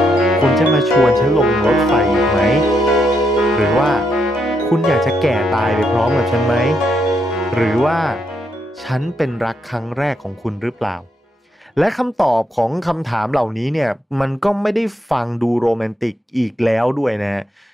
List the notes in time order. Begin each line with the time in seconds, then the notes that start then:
Already playing: F#2 F4 A#4 C#5 F5
0.16 F#3 C#5 F5
0.41 A#3 D#4 D#5
0.66 F#4 C#5
0.90 C#2 C#4 F4 B4 F5
1.15 G#4
1.40 G#3 F4 G#4
1.64 D#3 D#4 D#5
1.89 F4 B4 F5
2.13 G#3 C#5 D#5
2.38 B3 D#4 D#5
2.62 G#4 B4
2.86 C#4 B4 F5
3.12 G#4
3.36 G#3 F4 G#4
3.60 D#3 D#4 D#5
3.86 F4 B4 F5
4.10 G#3 C#5 D#5
4.35 B3 D#4 D#5
4.60 G#4 B4
4.84 F#2 C#4 F4 A#4 C#5 F5
5.09 F#4
5.33 F#3 F4 A#4
5.58 D#3 D#4 D#5
5.82 F4 C#5 F5
6.07 F#3 C#5 F5
6.31 A#3 D#4 D#5
6.57 F#4 C#5
6.80 C#4 A#4 C#5 F5
7.06 F#4
7.29 F#3 F4 A#4
7.54 D#3 D#4 D#5
7.78 F4 C#5 F5
8.02 F#3 C#5 F5
8.27 A#3 D#4 D#5
8.53 F#4 C#5
8.76 C#2 C#4 F4 B4 F5
9.01 G#4
9.26 G#3 F4 G#4
9.51 D#3 D#4 D#5
9.75 F4 B4 F5
10.00 G#3 C#5 D#5
10.24 B3 D#4 D#5
10.49 G#4 B4
10.73 C#4 B4 F5
10.99 G#4
11.23 G#3 F4 G#4
11.47 D#3 D#4 D#5
11.72 F4 B4 F5
11.97 G#3 C#5 D#5
12.20 B3 D#4 D#5
12.46 G#4 B4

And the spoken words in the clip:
คุณจะมาชวนฉันลงรถไฟอีกไหมหรือว่าคุณอยากจะแก่ตายไปพร้อมกับฉันไหมหรือว่าฉันเป็นรักครั้งแรกของคุณหรือเปล่าและคำตอบของคำถามเหล่านี้เนี่ย มันก็ไม่ได้ฟังดูโรแมนติกอีกแล้วด้วยนะ